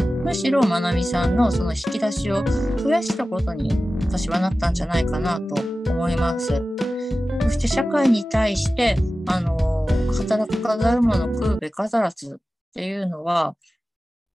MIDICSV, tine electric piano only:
0, 0, Header, 1, 2, 480
1, 0, Start_track
1, 0, Key_signature, 1, "minor"
1, 0, Tempo, 618557
1, 1916, Time_signature, 4, 2, 24, 8
1, 8996, End_track
2, 0, Start_track
2, 0, Title_t, "Tine electric piano"
2, 0, Program_c, 0, 4
2, 0, Note_on_c, 0, 55, 47
2, 0, Note_on_c, 0, 62, 46
2, 0, Note_on_c, 0, 71, 83
2, 1, Note_on_c, 0, 59, 62
2, 1, Note_on_c, 0, 66, 55
2, 222, Note_off_c, 0, 59, 0
2, 234, Note_on_c, 0, 67, 71
2, 236, Note_off_c, 0, 71, 0
2, 242, Note_off_c, 0, 55, 0
2, 251, Note_on_c, 0, 55, 56
2, 464, Note_on_c, 0, 69, 76
2, 467, Note_off_c, 0, 55, 0
2, 481, Note_on_c, 0, 57, 60
2, 482, Note_off_c, 0, 67, 0
2, 702, Note_off_c, 0, 57, 0
2, 710, Note_on_c, 0, 71, 88
2, 717, Note_off_c, 0, 69, 0
2, 726, Note_on_c, 0, 59, 67
2, 924, Note_off_c, 0, 62, 0
2, 927, Note_off_c, 0, 66, 0
2, 936, Note_off_c, 0, 71, 0
2, 945, Note_off_c, 0, 59, 0
2, 949, Note_on_c, 0, 71, 88
2, 956, Note_on_c, 0, 57, 54
2, 958, Note_on_c, 0, 59, 72
2, 967, Note_on_c, 0, 65, 58
2, 1185, Note_off_c, 0, 59, 0
2, 1189, Note_on_c, 0, 69, 84
2, 1196, Note_off_c, 0, 57, 0
2, 1200, Note_off_c, 0, 71, 0
2, 1205, Note_on_c, 0, 57, 63
2, 1299, Note_off_c, 0, 69, 0
2, 1306, Note_off_c, 0, 65, 0
2, 1311, Note_off_c, 0, 57, 0
2, 1429, Note_on_c, 0, 73, 89
2, 1448, Note_on_c, 0, 61, 71
2, 1808, Note_off_c, 0, 61, 0
2, 1816, Note_off_c, 0, 73, 0
2, 1825, Note_on_c, 0, 73, 84
2, 1838, Note_on_c, 0, 61, 67
2, 1908, Note_on_c, 0, 71, 95
2, 1910, Note_on_c, 0, 57, 50
2, 1915, Note_off_c, 0, 61, 0
2, 1915, Note_on_c, 0, 60, 46
2, 1917, Note_off_c, 0, 73, 0
2, 1920, Note_on_c, 0, 64, 56
2, 1921, Note_on_c, 0, 59, 71
2, 2142, Note_off_c, 0, 59, 0
2, 2152, Note_on_c, 0, 69, 77
2, 2154, Note_off_c, 0, 57, 0
2, 2160, Note_off_c, 0, 71, 0
2, 2163, Note_on_c, 0, 57, 60
2, 2260, Note_off_c, 0, 60, 0
2, 2263, Note_off_c, 0, 64, 0
2, 2871, Note_off_c, 0, 57, 0
2, 2874, Note_on_c, 0, 55, 53
2, 2880, Note_on_c, 0, 57, 49
2, 2885, Note_on_c, 0, 63, 57
2, 3083, Note_off_c, 0, 69, 0
2, 3564, Note_off_c, 0, 55, 0
2, 3567, Note_off_c, 0, 57, 0
2, 3570, Note_off_c, 0, 63, 0
2, 3830, Note_on_c, 0, 55, 52
2, 3833, Note_on_c, 0, 71, 78
2, 3835, Note_on_c, 0, 62, 46
2, 3837, Note_on_c, 0, 66, 57
2, 3840, Note_on_c, 0, 59, 65
2, 4016, Note_off_c, 0, 66, 0
2, 4021, Note_off_c, 0, 71, 0
2, 4025, Note_off_c, 0, 59, 0
2, 4025, Note_on_c, 0, 66, 56
2, 4070, Note_off_c, 0, 66, 0
2, 4072, Note_off_c, 0, 55, 0
2, 4076, Note_on_c, 0, 67, 74
2, 4082, Note_on_c, 0, 55, 59
2, 4299, Note_off_c, 0, 67, 0
2, 4302, Note_off_c, 0, 55, 0
2, 4320, Note_on_c, 0, 69, 77
2, 4332, Note_on_c, 0, 57, 59
2, 4525, Note_off_c, 0, 62, 0
2, 4548, Note_off_c, 0, 57, 0
2, 4552, Note_on_c, 0, 71, 85
2, 4564, Note_on_c, 0, 59, 65
2, 4565, Note_off_c, 0, 69, 0
2, 4784, Note_off_c, 0, 59, 0
2, 4787, Note_off_c, 0, 71, 0
2, 4796, Note_on_c, 0, 71, 83
2, 4806, Note_on_c, 0, 59, 66
2, 4978, Note_off_c, 0, 71, 0
2, 4988, Note_off_c, 0, 59, 0
2, 4988, Note_on_c, 0, 71, 59
2, 5029, Note_on_c, 0, 69, 79
2, 5031, Note_off_c, 0, 71, 0
2, 5043, Note_on_c, 0, 57, 60
2, 5255, Note_off_c, 0, 69, 0
2, 5263, Note_off_c, 0, 57, 0
2, 5266, Note_on_c, 0, 71, 82
2, 5277, Note_on_c, 0, 59, 66
2, 5637, Note_off_c, 0, 71, 0
2, 5643, Note_off_c, 0, 59, 0
2, 5661, Note_on_c, 0, 72, 82
2, 5680, Note_on_c, 0, 60, 67
2, 5744, Note_on_c, 0, 74, 97
2, 5746, Note_off_c, 0, 72, 0
2, 5756, Note_off_c, 0, 60, 0
2, 5761, Note_on_c, 0, 62, 75
2, 5854, Note_off_c, 0, 74, 0
2, 5868, Note_off_c, 0, 62, 0
2, 5980, Note_on_c, 0, 76, 96
2, 5988, Note_on_c, 0, 55, 51
2, 5991, Note_on_c, 0, 62, 45
2, 5995, Note_on_c, 0, 66, 57
2, 5996, Note_on_c, 0, 64, 73
2, 6336, Note_off_c, 0, 55, 0
2, 6338, Note_off_c, 0, 62, 0
2, 6340, Note_off_c, 0, 66, 0
2, 6917, Note_off_c, 0, 76, 0
2, 6925, Note_off_c, 0, 64, 0
2, 6958, Note_on_c, 0, 55, 46
2, 6960, Note_on_c, 0, 62, 41
2, 6962, Note_on_c, 0, 66, 49
2, 7173, Note_off_c, 0, 55, 0
2, 7174, Note_off_c, 0, 62, 0
2, 7175, Note_off_c, 0, 66, 0
2, 7664, Note_on_c, 0, 71, 85
2, 7671, Note_on_c, 0, 55, 51
2, 7678, Note_on_c, 0, 62, 46
2, 7682, Note_on_c, 0, 59, 67
2, 7683, Note_on_c, 0, 66, 58
2, 7902, Note_off_c, 0, 59, 0
2, 7905, Note_on_c, 0, 67, 71
2, 7915, Note_off_c, 0, 55, 0
2, 7917, Note_off_c, 0, 71, 0
2, 7924, Note_on_c, 0, 55, 58
2, 8016, Note_off_c, 0, 67, 0
2, 8030, Note_off_c, 0, 55, 0
2, 8142, Note_on_c, 0, 69, 76
2, 8161, Note_on_c, 0, 57, 63
2, 8366, Note_off_c, 0, 62, 0
2, 8368, Note_off_c, 0, 66, 0
2, 8382, Note_off_c, 0, 57, 0
2, 8387, Note_on_c, 0, 71, 87
2, 8396, Note_off_c, 0, 69, 0
2, 8406, Note_on_c, 0, 59, 70
2, 8497, Note_off_c, 0, 71, 0
2, 8512, Note_off_c, 0, 59, 0
2, 8628, Note_on_c, 0, 71, 88
2, 8636, Note_on_c, 0, 57, 48
2, 8643, Note_on_c, 0, 59, 73
2, 8645, Note_on_c, 0, 65, 55
2, 8855, Note_off_c, 0, 71, 0
2, 8863, Note_on_c, 0, 69, 87
2, 8867, Note_off_c, 0, 59, 0
2, 8876, Note_off_c, 0, 57, 0
2, 8885, Note_on_c, 0, 57, 66
2, 8985, Note_off_c, 0, 65, 0
2, 8996, Note_off_c, 0, 57, 0
2, 8996, Note_off_c, 0, 69, 0
2, 8996, End_track
0, 0, End_of_file